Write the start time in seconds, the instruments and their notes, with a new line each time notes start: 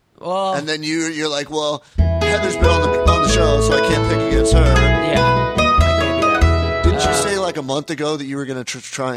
1.98 upright bass E2, nylon-string guitar E3
2.21 nylon-string guitar B3 E4 G#4, mandolin G#4
2.42 nylon-string guitar B3 E4 G#4
2.62 upright bass E2, nylon-string guitar B2, mandolin B4
2.85 nylon-string guitar B3 E4 G#4
3.05 upright bass E2, nylon-string guitar B3 E4 G#4, mandolin D#5
3.26 upright bass A1, nylon-string guitar A3, mandolin C#5
3.48 nylon-string guitar E4 A4 C#5
3.69 nylon-string guitar E4 A4 C#5, mandolin B4
3.88 upright bass A1, nylon-string guitar E3
3.93 mandolin A4
4.11 nylon-string guitar E4 A4 C#5
4.31 upright bass A1, nylon-string guitar E4 A4 C#5
4.51 upright bass B1, nylon-string guitar B3
4.66 mandolin A4
4.75 nylon-string guitar E4 F#4 B4, mandolin G#4
4.95 nylon-string guitar E4 F#4 B4
5.14 upright bass B1, nylon-string guitar B3, mandolin B4
5.36 nylon-string guitar F#4 B4 D#5
5.55 upright bass D#2, nylon-string guitar F#4 B4 D#5, mandolin D#5
5.77 upright bass E2, nylon-string guitar E3, mandolin E5
5.97 nylon-string guitar E4 G#4 B4, mandolin C#5
6.19 nylon-string guitar E4 G#4 B4, mandolin D#5
6.35 mandolin F#5
6.41 upright bass E2, nylon-string guitar B2, mandolin E5
6.62 nylon-string guitar E4 G#4 B4
6.84 upright bass E2, nylon-string guitar E4 G#4 B4
7.04 upright bass E2, nylon-string guitar E2 B2 E3 B3 G#4 B4, mandolin E5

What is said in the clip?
well, and then you you're like, "Well, Heather's been on the on the show, so I can't pick against her." yeah, I can't do that. Didn't you Uh, say like a month ago that you were going to tr- try